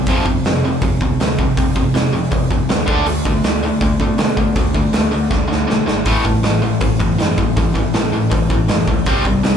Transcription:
0.06 0.19 F1 loud
0.06 0.25 F2 medium
0.06 0.25 C3 medium
0.06 0.26 F3 loud
0.06 kick loud
0.06 open hi-hat medium
0.26 0.38 F1 medium
0.26 0.43 F2 medium
0.26 0.43 C3 medium
0.26 kick medium
0.43 0.68 F1 medium
0.43 0.62 F2 medium
0.43 0.62 C3 medium
0.43 snare loud
0.43 open hi-hat medium
0.65 0.81 F2 medium
0.65 0.81 C3 medium
0.82 0.94 F1 loud
0.82 0.99 F2 medium
0.82 0.99 C3 medium
0.82 kick loud
0.82 open hi-hat soft
1.01 1.13 D2 medium
1.01 1.18 F2 medium
1.01 1.18 C3 medium
1.01 kick medium
1.20 1.44 D2 loud
1.20 1.37 F2 medium
1.20 1.37 C3 medium
1.20 snare loud
1.20 open hi-hat medium
1.39 1.56 F2 medium
1.39 1.56 C3 medium
1.39 kick medium
1.57 1.81 F1 loud
1.57 1.74 F2 medium
1.57 1.74 C3 medium
1.57 kick loud
1.57 open hi-hat medium
1.76 1.92 F2 medium
1.76 1.93 C3 medium
1.76 kick medium
1.94 2.07 F1 medium
1.94 2.11 F2 medium
1.94 2.11 C3 medium
1.94 snare loud
1.94 open hi-hat medium
2.13 2.25 F1 medium
2.13 2.30 F2 medium
2.13 2.30 C3 medium
2.31 2.44 F1 medium
2.31 2.48 F2 medium
2.31 2.48 C3 medium
2.31 kick medium
2.31 open hi-hat soft
2.50 2.63 F1 medium
2.50 2.67 F2 medium
2.50 2.67 C3 medium
2.50 kick medium
2.69 2.82 D2 medium
2.69 2.86 F2 medium
2.69 2.86 C3 medium
2.69 snare loud
2.69 open hi-hat medium
2.86 3.00 D2 medium
2.86 3.05 D3 medium
2.86 3.05 A3 medium
2.86 3.05 D4 loud
2.86 kick loud
3.06 3.19 D2 loud
3.06 3.23 D3 medium
3.06 3.24 A3 medium
3.06 open hi-hat medium
3.25 3.37 D2 medium
3.25 3.42 D3 medium
3.25 3.43 A3 medium
3.25 kick medium
3.43 3.68 D2 medium
3.43 3.61 D3 medium
3.43 3.61 A3 medium
3.43 snare loud
3.43 open hi-hat medium
3.63 3.80 D3 medium
3.63 3.80 A3 medium
3.81 3.93 D2 medium
3.81 3.98 D3 medium
3.81 3.98 A3 medium
3.81 kick loud
3.81 open hi-hat soft
4.00 4.12 B2 medium
4.00 4.17 D3 medium
4.00 4.18 A3 medium
4.00 kick medium
4.18 4.43 B2 medium
4.18 4.36 D3 medium
4.18 4.36 A3 medium
4.18 snare loud
4.18 open hi-hat medium
4.37 4.55 D3 medium
4.37 4.54 A3 medium
4.37 kick medium
4.56 4.80 D2 loud
4.56 4.73 D3 medium
4.56 4.73 A3 medium
4.56 kick loud
4.56 open hi-hat medium
4.74 4.92 D3 medium
4.74 4.92 A3 medium
4.74 kick medium
4.93 5.06 D2 medium
4.93 5.10 D3 medium
4.93 5.11 A3 loud
4.93 snare loud
4.93 open hi-hat medium
5.11 5.24 D2 medium
5.11 5.29 D3 medium
5.11 5.29 A3 medium
5.31 5.43 D2 loud
5.31 5.47 D3 medium
5.31 5.47 A3 medium
5.31 kick loud
5.31 snare medium
5.48 5.63 D2 medium
5.48 5.66 D3 medium
5.48 5.66 A3 medium
5.48 snare medium
5.68 5.82 B1 medium
5.68 5.85 D3 medium
5.68 5.86 A3 medium
5.68 snare medium
5.86 6.00 G#1 medium
5.86 6.04 D3 medium
5.86 6.04 A3 medium
5.86 snare medium
6.05 6.18 A1 loud
6.05 6.24 A2 loud
6.05 6.24 E3 medium
6.05 6.25 A3 loud
6.05 kick loud
6.05 open hi-hat medium
6.25 6.38 A1 medium
6.25 6.42 A2 medium
6.25 6.42 E3 medium
6.25 kick medium
6.43 6.68 A1 medium
6.43 6.61 A2 medium
6.43 6.61 E3 medium
6.43 snare loud
6.43 open hi-hat medium
6.62 6.80 A2 medium
6.62 6.80 E3 medium
6.80 6.94 A1 medium
6.80 6.98 A2 medium
6.80 6.98 E3 medium
6.80 kick loud
6.80 open hi-hat medium
7.00 7.12 F#2 medium
7.00 7.17 A2 medium
7.00 7.17 E3 medium
7.00 kick medium
7.18 7.43 F#2 medium
7.18 7.36 A2 medium
7.18 7.36 E3 medium
7.18 snare loud
7.18 open hi-hat medium
7.38 7.55 A2 medium
7.38 7.55 E3 medium
7.38 kick medium
7.57 7.81 A1 medium
7.57 7.73 A2 medium
7.57 7.74 E3 medium
7.57 kick loud
7.57 open hi-hat medium
7.74 7.92 A2 medium
7.74 7.92 E3 medium
7.74 kick medium
7.93 8.07 A1 medium
7.93 8.11 A2 medium
7.93 8.11 E3 medium
7.93 snare loud
7.93 open hi-hat medium
8.12 8.24 A1 loud
8.12 8.29 A2 medium
8.12 8.30 E3 medium
8.30 8.44 A1 medium
8.30 8.48 A2 medium
8.30 8.48 E3 medium
8.30 kick loud
8.30 open hi-hat medium
8.50 8.63 A1 loud
8.50 8.67 A2 medium
8.50 8.68 E3 medium
8.50 kick medium
8.68 8.81 F#1 medium
8.68 8.86 A2 medium
8.68 8.86 E3 medium
8.68 snare loud
8.68 open hi-hat medium
8.87 9.00 C#2 medium
8.87 9.05 A2 medium
8.87 9.05 E3 medium
8.87 kick medium
9.06 9.19 C2 loud
9.06 9.24 C3 medium
9.06 9.25 G3 medium
9.06 9.25 C4 medium
9.06 kick loud
9.06 open hi-hat medium
9.25 9.38 C2 medium
9.25 9.43 C3 medium
9.25 9.42 G3 medium
9.25 kick medium
9.43 9.56 C2 medium
9.43 9.56 C3 medium
9.43 9.56 G3 medium
9.43 snare loud
9.43 open hi-hat medium

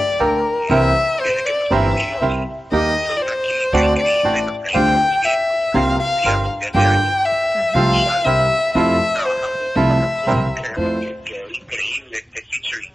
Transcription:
0.00 0.22 D5 medium
0.19 0.41 D2 medium
0.19 0.41 D3 medium
0.19 0.40 A#3 soft
0.19 0.41 G4 soft
0.19 0.41 A4 medium
0.19 0.58 A#4 medium
0.69 0.91 C2 medium
0.69 0.92 C2 medium
0.69 0.91 C3 medium
0.69 0.91 E3 medium
0.69 0.91 A#3 medium
0.69 0.91 C4 medium
0.69 0.92 C4 medium
0.69 0.91 E4 medium
0.69 0.92 G4 medium
0.69 0.91 A#4 medium
0.69 1.22 E5 medium
1.20 1.47 C5 medium
1.46 1.74 D5 medium
1.70 1.92 G1 medium
1.70 1.92 G2 medium
1.70 1.92 E3 medium
1.70 1.92 A#3 medium
1.70 1.92 C4 medium
1.70 1.92 E4 medium
1.70 1.92 G4 medium
1.70 1.92 A#4 medium
1.70 2.22 E5 medium
2.21 2.43 C2 medium
2.21 2.43 C3 medium
2.21 2.43 C4 soft
2.21 2.43 E4 soft
2.21 2.43 A#4 medium
2.71 2.93 D#2 medium
2.71 2.93 D#3 medium
2.71 2.93 G3 medium
2.71 2.93 A#3 medium
2.71 2.93 D#4 medium
2.71 2.93 G4 medium
2.71 2.94 G4 medium
2.71 3.18 D#5 medium
3.16 3.23 D5 medium
3.22 3.75 C5 medium
3.72 3.94 D2 medium
3.72 3.95 D2 medium
3.72 3.95 D3 medium
3.72 3.94 A3 medium
3.72 3.94 C4 medium
3.72 3.95 C4 medium
3.72 3.94 D4 medium
3.72 3.95 F#4 medium
3.72 3.98 D5 medium
3.98 4.45 D5 medium
4.23 4.45 A1 medium
4.23 4.45 A2 medium
4.23 4.45 C4 soft
4.23 4.45 D4 soft
4.23 4.45 F#4 soft
4.74 4.95 D2 medium
4.74 4.95 D3 medium
4.74 4.95 G3 medium
4.74 4.95 C4 medium
4.74 4.95 F4 medium
4.74 4.95 G4 medium
4.74 5.26 G5 loud
5.25 5.76 E5 medium
5.74 5.95 C2 medium
5.74 5.96 C2 medium
5.74 5.96 C3 medium
5.74 5.95 G3 medium
5.74 5.96 A#3 medium
5.74 5.96 C4 medium
5.74 5.96 F4 medium
5.74 5.96 A#4 medium
5.74 5.99 F5 medium
6.00 6.46 F5 medium
6.24 6.46 G1 medium
6.24 6.46 G2 medium
6.24 6.46 C4 soft
6.24 6.46 F4 soft
6.24 6.46 A#4 medium
6.74 6.96 G1 loud
6.74 6.96 G1 medium
6.74 6.96 G2 medium
6.74 6.96 D3 medium
6.74 6.96 G3 medium
6.74 6.96 A#3 medium
6.74 6.96 F4 medium
6.74 6.96 G4 medium
6.74 7.26 G5 loud
7.25 7.75 E5 medium
7.73 7.96 C2 medium
7.73 7.96 C3 medium
7.73 7.96 F3 medium
7.73 7.96 A3 medium
7.73 7.96 C4 medium
7.73 7.96 F4 medium
7.73 7.96 A4 medium
7.73 8.26 F5 loud
8.25 8.46 C2 medium
8.25 8.47 C2 medium
8.25 8.47 C3 medium
8.25 8.47 C4 medium
8.25 8.47 E4 soft
8.25 8.47 A#4 medium
8.25 8.74 E5 medium
8.75 8.97 F2 loud
8.75 8.97 F2 medium
8.75 8.97 C3 medium
8.75 8.97 F3 medium
8.75 8.97 A3 medium
8.75 8.97 E4 medium
8.75 8.97 F4 medium
8.75 8.97 A4 medium
8.75 9.27 E5 medium
9.25 9.77 C5 medium
9.75 9.97 C2 medium
9.75 9.98 C2 medium
9.75 9.98 C3 medium
9.75 9.98 F3 medium
9.75 9.98 A3 medium
9.75 9.97 E4 medium
9.75 9.98 E4 medium
9.75 9.98 F4 medium
9.75 9.98 A4 medium
9.75 10.52 E5 medium
10.26 10.48 C2 medium
10.26 10.48 C3 medium
10.26 10.48 C4 soft
10.26 10.48 E4 soft
10.26 10.48 A#4 medium
10.77 10.98 F2 medium
10.77 10.98 F2 soft
10.77 10.98 A3 soft
10.77 10.98 E4 soft
10.77 10.98 F4 medium
10.77 10.99 F4 soft
10.77 10.98 A4 medium
10.77 11.00 C5 medium

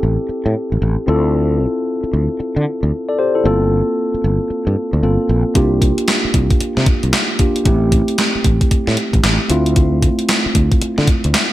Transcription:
0.00 0.16 A1 medium
0.00 1.04 C4 medium
0.00 1.04 E4 medium
0.00 1.04 G4 medium
0.00 1.05 A4 medium
0.29 muted fretless electric bass stroke soft
0.46 0.54 A2 medium
0.72 0.80 A1 medium
0.82 0.95 A1 medium
1.07 1.65 D2 loud
1.07 3.14 C4 medium
1.07 2.88 E4 medium
1.07 2.89 F4 medium
1.07 2.89 A4 medium
2.04 muted fretless electric bass stroke soft
2.13 2.27 D2 medium
2.40 muted fretless electric bass stroke soft
2.56 2.64 D3 medium
2.83 2.91 D2 medium
3.09 3.18 A4 medium
3.09 3.18 D5 medium
3.19 3.34 G4 medium
3.19 3.34 C5 medium
3.35 3.60 E4 medium
3.35 3.45 A4 medium
3.44 3.81 G1 loud
3.44 4.99 A#3 medium
3.44 4.99 C4 medium
3.44 5.00 F4 medium
3.44 5.00 A4 medium
4.14 muted fretless electric bass stroke soft
4.24 4.38 G1 medium
4.50 muted fretless electric bass stroke soft
4.67 4.75 G2 medium
4.93 5.01 D2 medium
5.02 5.17 G1 medium
5.02 5.53 A#3 medium
5.02 5.55 C4 soft
5.02 5.55 F4 soft
5.02 5.56 A4 medium
5.29 5.43 A#1 loud
5.54 5.91 C2 loud
5.54 7.35 A#3 medium
5.54 7.36 D4 medium
5.54 7.36 F4 medium
5.54 7.36 G4 medium
5.54 kick loud
5.54 closed hi-hat medium
5.82 kick medium
5.82 closed hi-hat medium
5.98 closed hi-hat soft
6.08 snare loud
6.08 clap medium
6.08 closed hi-hat medium
6.25 muted fretless electric bass stroke soft
6.34 6.48 C2 medium
6.34 kick medium
6.34 closed hi-hat medium
6.50 kick loud
6.50 closed hi-hat soft
6.61 muted fretless electric bass stroke soft
6.61 closed hi-hat medium
6.77 6.85 C3 medium
6.77 snare medium
6.86 kick loud
6.86 closed hi-hat medium
7.03 7.12 C2 medium
7.03 closed hi-hat soft
7.13 snare loud
7.13 clap medium
7.13 closed hi-hat medium
7.39 7.66 A#3 medium
7.39 7.66 D4 medium
7.39 7.66 F4 medium
7.39 7.66 G4 medium
7.39 kick medium
7.39 closed hi-hat medium
7.56 closed hi-hat medium
7.65 8.01 A1 loud
7.65 9.46 A3 medium
7.65 7.74 B3 soft
7.65 9.47 E4 medium
7.65 9.47 G4 medium
7.65 kick loud
7.65 closed hi-hat medium
7.72 9.48 C4 medium
7.92 kick medium
7.92 closed hi-hat medium
8.08 closed hi-hat medium
8.18 snare loud
8.18 clap medium
8.18 closed hi-hat medium
8.35 muted fretless electric bass stroke soft
8.44 8.58 A1 medium
8.44 kick loud
8.44 closed hi-hat medium
8.61 kick medium
8.61 closed hi-hat soft
8.71 muted fretless electric bass stroke soft
8.71 kick medium
8.71 closed hi-hat medium
8.87 8.96 A2 medium
8.87 snare medium
8.97 closed hi-hat medium
9.13 9.22 A1 medium
9.13 kick medium
9.13 closed hi-hat soft
9.24 9.37 A1 medium
9.24 snare loud
9.24 clap medium
9.24 closed hi-hat medium
9.49 10.08 D2 loud
9.49 11.52 A3 medium
9.49 11.52 C4 medium
9.49 11.52 E4 medium
9.49 11.52 F4 medium
9.49 closed hi-hat medium
9.66 closed hi-hat medium
9.76 kick loud
9.76 closed hi-hat medium
10.02 kick medium
10.02 closed hi-hat medium
10.19 closed hi-hat medium
10.29 snare loud
10.29 clap medium
10.29 closed hi-hat medium
10.46 muted fretless electric bass stroke soft
10.55 10.69 D2 medium
10.55 kick medium
10.55 closed hi-hat medium
10.72 kick medium
10.72 closed hi-hat soft
10.81 muted fretless electric bass stroke soft
10.81 closed hi-hat medium
10.98 11.06 D3 medium
10.98 snare medium
11.07 kick loud
11.07 closed hi-hat medium
11.24 11.33 D2 medium
11.24 closed hi-hat soft
11.34 snare loud
11.34 clap medium
11.34 closed hi-hat medium

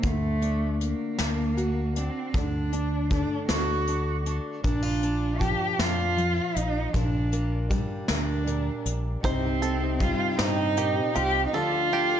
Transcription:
0.00 0.93 D2 medium
0.00 2.29 D3 medium
0.00 0.41 D4 medium
0.00 kick medium
0.00 closed hi-hat medium
0.06 0.82 A3 medium
0.42 1.19 D4 medium
0.42 closed hi-hat medium
0.81 2.00 A#3 medium
0.81 closed hi-hat medium
1.19 2.08 D2 medium
1.19 1.96 D4 soft
1.19 snare medium
1.19 closed hi-hat medium
1.57 2.30 F#4 medium
1.57 closed hi-hat medium
1.96 2.38 C4 medium
1.96 2.72 D4 medium
1.96 closed hi-hat medium
2.34 3.23 D2 medium
2.34 4.60 D3 medium
2.34 3.12 D4 medium
2.34 kick medium
2.34 closed hi-hat medium
2.73 3.48 D4 medium
2.73 closed hi-hat medium
3.10 4.60 A3 medium
3.10 3.48 D4 medium
3.10 kick medium
3.10 closed hi-hat medium
3.49 4.38 D2 medium
3.49 3.87 D4 soft
3.49 4.32 F#4 medium
3.49 snare medium
3.49 closed hi-hat medium
3.87 4.25 D4 soft
3.87 closed hi-hat medium
4.26 4.60 D4 medium
4.26 closed hi-hat medium
4.64 5.53 A#1 medium
4.64 6.90 A#2 medium
4.64 4.82 D4 soft
4.64 5.41 D4 medium
4.64 kick medium
4.64 closed hi-hat medium
4.82 5.39 F4 soft
5.03 5.79 D4 medium
5.03 closed hi-hat medium
5.39 6.16 F3 medium
5.39 6.90 F4 medium
5.39 5.81 G4 medium
5.39 kick medium
5.39 closed hi-hat medium
5.79 6.39 F2 medium
5.79 6.18 D4 medium
5.79 6.59 F4 medium
5.79 snare medium
5.79 closed hi-hat medium
6.17 6.90 F3 medium
6.17 closed hi-hat soft
6.56 6.86 A#1 medium
6.56 6.95 D#4 medium
6.56 closed hi-hat medium
6.93 7.83 A#1 medium
6.93 8.45 A#2 medium
6.93 7.70 D4 soft
6.93 7.68 D4 medium
6.93 kick medium
6.93 closed hi-hat medium
7.32 9.24 A#3 medium
7.32 closed hi-hat medium
7.70 9.19 G3 medium
7.70 8.46 D4 medium
7.70 kick medium
7.70 closed hi-hat medium
8.08 8.69 D2 medium
8.08 8.91 D4 medium
8.08 9.20 A#4 medium
8.08 snare medium
8.08 closed hi-hat medium
8.46 9.19 A#2 medium
8.46 9.24 D4 medium
8.46 closed hi-hat medium
8.86 9.15 A#1 medium
8.86 closed hi-hat medium
9.23 10.13 C2 medium
9.23 11.50 C2 medium
9.23 11.13 C3 medium
9.23 9.43 C3 medium
9.23 11.50 C3 medium
9.23 11.50 G3 medium
9.23 9.44 G3 medium
9.23 10.03 C4 medium
9.23 11.50 C4 medium
9.23 9.44 C4 medium
9.23 9.99 D#4 soft
9.23 11.50 D#4 medium
9.23 9.43 D#4 medium
9.23 9.42 G4 medium
9.23 9.62 C5 medium
9.23 11.51 C5 medium
9.23 kick medium
9.23 closed hi-hat medium
9.43 9.82 C4 soft
9.43 9.81 D#4 soft
9.43 9.79 G4 medium
9.62 11.50 C4 medium
9.62 10.38 A4 medium
9.62 closed hi-hat medium
9.80 9.99 C4 soft
9.80 10.01 D#4 soft
9.80 10.00 G4 medium
9.99 10.38 G3 medium
9.99 11.49 G3 medium
9.99 10.39 C4 medium
9.99 11.49 D#4 medium
9.99 10.39 D#4 medium
9.99 10.39 F4 medium
9.99 10.39 G4 medium
9.99 kick medium
9.99 closed hi-hat medium
10.38 10.98 G2 medium
10.38 10.76 A2 medium
10.38 10.58 C3 medium
10.38 10.58 G3 medium
10.38 10.59 C4 medium
10.38 11.17 D#4 medium
10.38 10.58 D#4 medium
10.38 10.56 G4 medium
10.38 snare medium
10.38 closed hi-hat medium
10.57 10.97 C4 soft
10.57 10.95 D#4 soft
10.57 10.94 G4 soft
10.77 11.15 A#2 medium
10.77 11.15 G4 medium
10.77 closed hi-hat medium
10.95 11.14 C4 soft
10.95 11.15 D#4 soft
10.95 11.15 G4 soft
11.13 11.46 C2 medium
11.13 11.53 C3 medium
11.13 11.53 G3 soft
11.13 11.53 C4 medium
11.13 11.54 D#4 medium
11.13 11.53 F4 medium
11.13 11.45 G4 loud
11.13 11.55 G4 medium
11.13 closed hi-hat medium
11.46 11.55 D#4 medium
11.53 12.20 D2 medium
11.53 12.20 D3 medium
11.53 11.73 D3 medium
11.53 12.20 F3 medium
11.53 11.73 F3 medium
11.53 12.20 A3 medium
11.53 11.91 D4 soft
11.53 11.73 D4 medium
11.53 12.20 D4 medium
11.53 12.20 F4 medium
11.53 11.72 F4 medium
11.53 11.92 A4 medium
11.53 11.70 A4 medium
11.53 12.20 A4 medium
11.72 12.12 D4 soft
11.72 12.10 F4 soft
11.72 12.09 A4 medium
11.92 12.20 D4 medium
11.92 12.20 G4 medium
12.10 12.20 D4 soft
12.10 12.20 F4 medium
12.10 12.20 A4 medium

